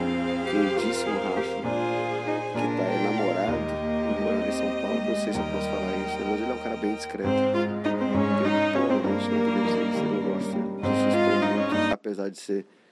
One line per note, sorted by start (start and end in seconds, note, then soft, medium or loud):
0.00 1.61 F2 medium
0.00 0.46 C4 medium
0.00 1.61 C4 soft
0.00 1.62 F4 soft
0.00 0.78 G#4 medium
0.00 1.62 G#4 soft
0.00 1.62 C5 medium
0.00 1.62 F5 medium
0.47 0.78 G4 medium
0.76 1.06 F4 medium
0.76 1.65 A#4 medium
1.06 1.14 G#4 medium
1.36 1.44 G4 medium
1.64 2.53 A#2 soft
1.64 2.53 A#3 soft
1.64 2.53 D4 soft
1.64 2.25 F4 medium
1.64 2.54 G#4 soft
1.64 2.57 G#4 medium
1.64 2.59 C5 medium
1.64 2.56 G#5 soft
2.27 2.35 D#4 medium
2.54 3.45 A#2 soft
2.54 3.45 A#3 soft
2.54 3.46 D4 soft
2.54 3.17 D4 medium
2.54 3.49 F4 soft
2.54 3.46 G#4 soft
2.54 3.49 A#4 medium
2.54 2.65 G#5 medium
2.87 3.19 G5 medium
3.18 3.50 F5 medium
3.47 5.31 D#2 soft
3.47 5.31 A#3 soft
3.47 5.31 D#4 soft
3.47 4.41 G4 soft
3.47 5.32 A#4 soft
3.47 4.44 A#4 soft
3.47 5.34 D#5 soft
3.80 4.12 A#3 medium
4.10 4.26 G#3 medium
4.27 4.42 A#3 medium
4.41 4.88 C4 medium
4.41 5.34 G4 soft
4.41 5.35 D#5 soft
4.89 5.03 A#3 medium
5.04 5.38 G#3 medium
5.34 7.20 D#2 soft
5.34 6.31 G3 medium
5.34 7.20 A#3 soft
5.34 7.20 D#4 soft
5.34 7.01 A#4 soft
5.34 7.21 A#4 soft
5.34 7.01 D#5 soft
5.34 7.01 G5 soft
7.24 8.12 G#2 medium
7.24 9.07 G#3 medium
7.24 7.52 C4 medium
7.24 7.53 C5 medium
7.54 8.03 G#3 soft
7.54 7.62 F4 medium
7.54 7.63 F4 medium
7.54 7.62 F5 medium
7.84 7.91 D#4 medium
7.84 8.12 D#4 soft
7.84 7.92 D#4 medium
7.84 8.13 C5 soft
7.84 7.90 D#5 medium
7.99 8.06 C4 medium
7.99 8.17 C4 medium
7.99 8.15 C5 medium
8.14 9.02 G#2 medium
8.14 8.45 C#4 medium
8.14 8.47 C#4 medium
8.14 8.46 C#5 medium
8.44 8.93 C#4 soft
8.44 8.76 D#4 medium
8.44 8.74 D#4 medium
8.44 8.75 D#5 medium
8.74 8.81 C#4 medium
8.74 8.92 C#4 medium
8.74 9.02 F4 soft
8.74 9.02 G#4 soft
8.74 8.91 C#5 medium
8.90 8.96 C4 medium
8.90 9.06 C4 medium
8.90 9.04 C5 medium
9.04 10.79 G2 medium
9.04 10.54 A#3 medium
9.04 10.51 A#3 medium
9.04 9.36 A#3 medium
9.04 10.51 A#4 medium
9.35 9.83 G3 soft
9.35 9.64 G3 medium
9.64 9.73 F3 medium
9.64 10.12 D#4 soft
9.94 10.03 D#3 medium
9.94 10.42 G3 soft
10.24 10.53 G3 medium
10.24 10.71 C#4 soft
10.53 10.83 G3 soft
10.53 10.62 A#3 medium
10.83 11.69 G#2 medium
10.83 11.70 G#3 medium
10.83 11.15 C4 medium
10.83 10.92 C5 medium
10.83 11.68 D#5 medium
11.12 11.60 C4 soft
11.12 11.44 F4 medium
11.12 11.44 F5 medium
11.42 11.69 D#4 soft
11.42 11.57 D#4 medium
11.42 11.69 D#5 medium
11.42 11.58 D#5 medium
11.56 11.73 C#4 medium
11.56 11.70 C#5 medium
11.71 11.93 G2 medium
11.71 11.93 A#3 medium
11.71 11.93 D#4 medium
11.71 11.93 D#5 medium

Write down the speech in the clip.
queridíssimo Rafa, que está enamorado e morando em São Paulo. Não sei se eu posso falar isso. Na verdade, ele é um cara bem discreto. Eu provavelmente não podia dizer isso. Ele não gosta de se expor muito, apesar de ser